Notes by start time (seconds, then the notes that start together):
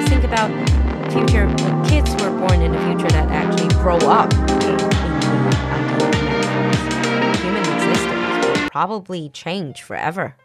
Already playing: D4, riser
0.06 D#1 D#3 A#3 C4 G4, kick, closed hi-hat
0.24 A#1
0.37 closed hi-hat
0.67 D#1, kick, closed hi-hat
1.15 A#3 C4 F4 G4
1.28 D#1, kick, closed hi-hat
1.58 A#1, closed hi-hat
1.88 kick, closed hi-hat
2.06 D#1, closed hi-hat
2.19 closed hi-hat
2.48 F3 G#3 D#4, kick, closed hi-hat
2.66 F2
3.10 kick, closed hi-hat
3.58 closed hi-hat
3.70 kick, closed hi-hat
3.88 G#1
4.00 G#3 C4 D#4 G#4, closed hi-hat
4.31 D#1, kick, closed hi-hat
4.48 G#3 C4 D#4 G4, closed hi-hat
4.61 closed hi-hat
4.79 closed hi-hat
4.91 C2 C3 G3 A#3, kick, snare, closed hi-hat
5.09 G2
5.22 closed hi-hat
5.52 C2, kick, snare, closed hi-hat
6.00 C4 D#4 G4 A#4, closed hi-hat
6.13 C2 A#4, kick, snare, closed hi-hat
6.31 A#4
6.43 G2, closed hi-hat
6.73 kick, snare, closed hi-hat
6.91 C2, closed hi-hat
7.04 A#4, closed hi-hat
7.21 C4 D#4 G4 A#4
7.34 F3 D4, kick, snare, closed hi-hat
7.52 A#1
7.64 closed hi-hat
7.82 G4
7.95 G4, kick, snare, closed hi-hat
8.42 C4 D4 G4 A#4, closed hi-hat
8.55 D4, kick, snare, closed hi-hat